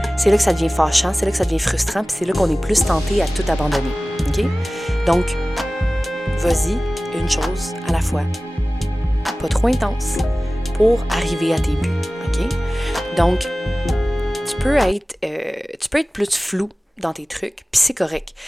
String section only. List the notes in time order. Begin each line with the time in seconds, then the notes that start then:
Already playing: C3 F3 G#3 D#4 F4
2.81 F3 C4 D#4 G#4 G5
10.20 F4